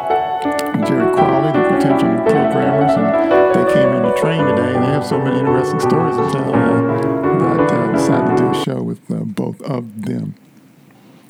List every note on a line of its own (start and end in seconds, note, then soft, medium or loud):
0.00 0.11 E5 medium
0.10 1.14 A4 medium
0.10 1.14 F#5 medium
0.45 0.68 D4 medium
0.82 1.00 E4 medium
1.00 1.17 F#4 medium
1.17 1.40 E4 medium
1.17 1.40 G4 medium
1.17 2.22 G5 medium
1.54 1.71 D4 medium
1.54 1.76 F#4 medium
1.73 1.90 C#4 medium
1.90 2.12 E4 medium
1.90 2.12 G4 medium
2.26 2.48 A3 medium
2.26 3.29 A4 medium
2.26 2.34 E5 medium
2.35 2.42 F#5 medium
2.44 2.51 E5 medium
2.52 2.59 F#5 medium
2.60 2.84 C#4 medium
2.60 2.67 E5 medium
2.66 2.74 F#5 medium
2.73 2.81 E5 medium
2.81 2.89 F#5 medium
2.89 3.31 E5 medium
2.96 3.14 D4 medium
3.13 3.31 E4 medium
3.31 4.36 F#4 medium
3.31 3.49 B4 medium
3.31 3.66 D5 medium
3.50 3.67 C#5 medium
3.67 3.85 D5 medium
3.84 4.03 C#5 medium
4.04 4.21 B4 medium
4.22 4.39 A4 medium
4.39 4.61 G2 medium
4.39 5.43 D4 medium
4.39 4.61 B4 medium
4.74 4.97 B2 medium
4.74 4.97 G4 medium
5.11 5.33 C#3 medium
5.11 5.29 A4 medium
5.27 5.46 B4 medium
5.46 5.69 D3 medium
5.46 5.98 F#4 medium
5.46 5.69 A4 medium
5.83 6.05 B2 medium
5.83 6.00 G4 medium
6.00 6.17 F#4 medium
6.18 6.41 C#3 medium
6.18 6.40 A4 medium
6.53 6.76 A#2 medium
6.53 6.75 C#4 medium
6.53 7.57 A#4 medium
6.89 7.11 C#3 medium
6.89 7.11 E4 medium
7.23 7.41 D3 medium
7.23 7.46 F#4 medium
7.41 7.59 E3 medium
7.58 7.81 D3 medium
7.58 7.81 D4 medium
7.58 8.63 B4 medium
7.94 8.12 C#3 medium
7.94 8.16 E4 medium
8.12 8.30 B2 medium
8.29 8.52 D3 medium
8.29 8.53 F#4 medium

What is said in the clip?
and Jerry Crawley. They're potential new programmers, and they came in to train today, and they have so many interesting stories to tell uh, that uh, decided to do a show with uh, both of them.